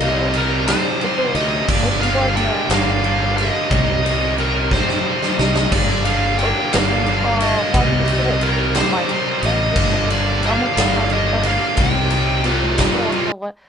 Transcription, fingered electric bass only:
0.00 0.72 C2 medium
1.35 1.61 D2 medium
1.69 2.48 G1 loud
2.69 3.49 G1 medium
3.72 4.77 C2 loud
5.39 5.65 C2 medium
5.72 6.52 G1 loud
6.74 7.53 G1 medium
7.74 8.80 C2 loud
9.43 9.69 A1 medium
9.76 10.56 G1 loud
10.77 11.57 G1 medium
11.78 12.84 C2 loud

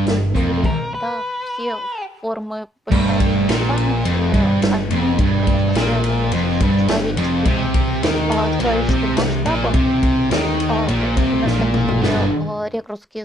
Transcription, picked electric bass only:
0.06 0.33 G1 medium
0.35 0.62 F1 medium
2.92 3.44 G1 loud
3.48 4.01 A#1 loud
4.05 4.31 F1 loud
4.34 4.60 G1 loud
4.62 4.88 G1 medium
4.90 5.16 F1 loud
5.19 5.72 G1 medium
5.75 6.28 A#1 medium
6.31 6.58 F1 loud
6.61 6.87 G1 medium
6.89 7.16 G1 medium
7.17 7.44 F1 loud
7.46 7.99 C2 loud
8.02 8.56 D#2 medium
8.60 8.86 A#1 medium
8.88 9.15 C2 medium
9.17 9.43 C2 medium
9.46 9.72 A#1 loud
9.74 10.27 C2 medium
10.31 10.84 D#2 medium
10.88 11.15 A#1 medium
11.17 11.43 C2 loud
11.46 11.99 A#1 medium
12.03 12.29 G1 medium

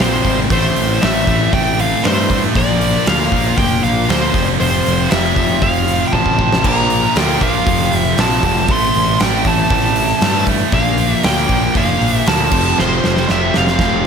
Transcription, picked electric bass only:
0.00 0.20 A#1 loud
0.25 0.45 G#1 loud
0.50 0.71 A1 loud
0.77 0.97 A1 medium
1.03 1.23 A1 medium
1.27 1.47 A1 loud
1.53 1.93 A1 medium
2.06 2.45 G2 loud
2.56 2.96 A#1 medium
3.07 3.27 D2 loud
3.32 3.52 A#1 medium
3.58 3.78 F1 medium
3.84 4.04 A#1 medium
4.09 4.29 D2 loud
4.34 4.55 F1 loud
4.60 4.80 F1 medium
4.87 5.06 F1 medium
5.12 5.32 F1 medium
5.36 5.57 F1 medium
5.62 6.03 F1 medium
6.13 6.64 A1 loud
6.64 7.05 A#1 medium
7.16 7.36 D2 medium
7.42 7.62 A#1 medium
7.67 7.87 F1 medium
7.93 8.13 F1 medium
8.18 8.38 A#1 medium
8.43 8.69 F1 loud
8.69 8.89 A1 medium
8.96 9.16 A1 medium
9.21 9.41 A1 medium
9.45 9.65 A1 loud
9.71 10.11 A1 medium
10.22 10.62 G2 loud
10.73 11.13 A#1 loud
11.25 11.45 D2 medium
11.49 11.70 A#1 medium
11.75 11.95 F1 medium
12.01 12.21 A#1 medium
12.27 12.47 D2 medium
12.52 12.72 F1 medium
12.79 12.99 F1 loud
13.05 13.24 F1 medium
13.30 13.49 F1 loud
13.56 13.75 F1 medium
13.79 14.07 F1 medium

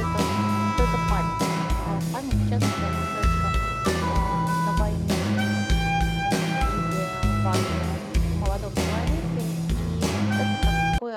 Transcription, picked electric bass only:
0.00 0.32 E2 medium
0.32 0.70 G#2 medium
0.78 1.28 E3 medium
1.40 1.65 E3 medium
1.87 2.11 E3 loud
2.31 2.68 G#2 loud
2.79 3.03 E2 medium
3.24 3.48 E2 loud
3.87 4.23 E2 medium
4.33 4.79 E3 medium
4.77 5.25 E2 medium
5.25 5.61 G#2 medium
5.70 6.19 E3 medium
6.31 6.56 E3 medium
6.77 7.02 E3 medium
7.23 7.60 G#2 medium
7.69 7.94 E2 medium
8.15 8.40 E2 loud
8.77 9.14 E2 medium
9.23 9.71 E3 medium
9.70 10.15 E2 medium
10.15 10.53 G#2 medium
10.63 10.98 E3 medium

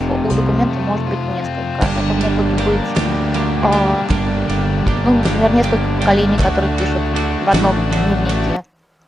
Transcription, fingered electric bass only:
0.00 0.19 F1 medium
0.31 0.63 C2 medium
1.82 2.79 G1 loud
2.97 3.94 D2 medium
4.11 4.43 G1 loud
4.49 4.81 G1 medium
4.87 6.39 G1 medium
6.39 7.35 D2 loud
7.53 8.50 A1 loud

